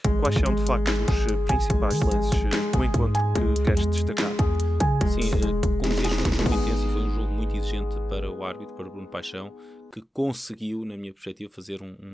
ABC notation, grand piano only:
X:1
M:4/4
L:1/8
Q:1/4=145
K:G#m
V:1 name="Grand piano" clef=bass
G,2 G,2 G, G2 g | G,2 G,2 G, G2 g | G,2 G,2 G, G2 g | G,2 G,2 G, G2 [G,B,DG]- |
[G,B,DG]8- | [G,B,DG]8 |]